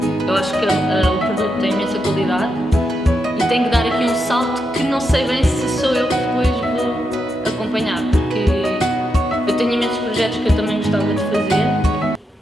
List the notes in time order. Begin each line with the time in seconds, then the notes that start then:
Already playing: B3 D#4 G#4 D#5
0.01 G#2 D#3 G#3 B3 D#4 G#4, shaker
0.20 B4
0.36 G#3 B3 D#4 G#4 C#5, shaker
0.53 D#5, shaker
0.69 G#2 D#3 G#3 B3 D#4 G#4 F#5, cross-stick, tambourine, shaker
1.03 G#3 B3 D#4 G#4 C#5, kick, shaker
1.21 G#3 B3 D#4 G#4 E5
1.36 B3 D#4 G#4 C#5 D#5, shaker
1.53 G#3 B3 D#4 G#4
1.70 B3 D#4 G#4 A#4 B4, shaker
1.79 B4
1.88 shaker
2.04 G#2 D#3 G#3 B3 D#4 G#4, cross-stick, tambourine, shaker
2.22 G#3 B3 D#4 G#4
2.38 G#3 B3 D#4 G#4, shaker
2.55 G#3 B3 D#4 G#4
2.72 E3 B3 E4 G#4 E5, kick, shaker
2.90 B4
3.06 E3 B3 E4 G#4 C#5, kick, shaker
3.24 D#5
3.40 E3 B3 E4 G#4 F#5, cross-stick, tambourine, shaker
3.74 E3 B3 E4 G#4 C#5, kick, shaker
3.91 B3 E4 G#4 E5, cross-stick
4.07 B3 E4 G#4 E5, shaker
4.25 B3 E4 G#4
4.40 B3 E4 G#4 B4, shaker
4.74 E3 B3 E4 G#4, cross-stick, tambourine, shaker
4.92 B3 E4 G#4
5.09 E3 B3 E4 G#4, kick, shaker
5.27 B3 E4 G#4, shaker
5.41 B2 F#3 B3 D#4 F#4 D#5, kick, shaker
5.61 B4
5.77 F#3 B3 D#4 F#4 C#5, shaker
5.95 D#5, shaker
6.10 B2 F#3 B3 D#4 F#4 F#5, cross-stick, tambourine, shaker
6.44 F#3 B3 D#4 F#4 C#5, kick, shaker
6.61 B3 D#4 F#4 E5
6.77 B3 D#4 F#4 D#5, shaker
6.94 B3 D#4 F#4
7.10 B3 D#4 F#4 B4 C#5, shaker
7.29 shaker
7.45 B2 F#3 B3 D#4 F#4, cross-stick, tambourine, shaker
7.62 B3 D#4 F#4
7.78 F#3 B3 D#4 F#4, shaker
7.95 B3 D#4 F#4, shaker
8.12 B2 F#3 B3 D#4 F#4 G#4, kick, shaker
8.31 B4
8.46 F#3 B3 D#4 F#4 C#5, kick, shaker
8.64 D#5, shaker
8.80 B2 F#3 B3 D#4 F#4 F#5, cross-stick, tambourine, shaker
9.14 F#3 B3 D#4 F#4 C#5, kick, shaker
9.31 B3 D#4 F#4 E5, cross-stick
9.47 B3 D#4 F#4 D#5, shaker
9.65 B3 D#4 F#4
9.81 B3 D#4 F#4 B4 F#5, shaker
10.14 B2 F#3 B3 D#4 F#4, cross-stick, tambourine, shaker
10.32 B3 D#4 F#4
10.47 G#3 B3 D#4 G#4 D#5, kick, shaker
10.51 G#4
10.67 G#3 B3 D#4 G#4, shaker
10.83 G#2 D#3 G#3 B3 D#4 G#4, shaker
11.00 B4
11.16 G#3 B3 D#4 G#4 C#5, shaker
11.34 D#5, shaker
11.50 G#2 D#3 G#3 B3 D#4 G#4 F#5, cross-stick, tambourine, shaker
11.84 G#3 B3 D#4 G#4 C#5, kick, shaker
12.01 G#3 B3 D#4 G#4 E5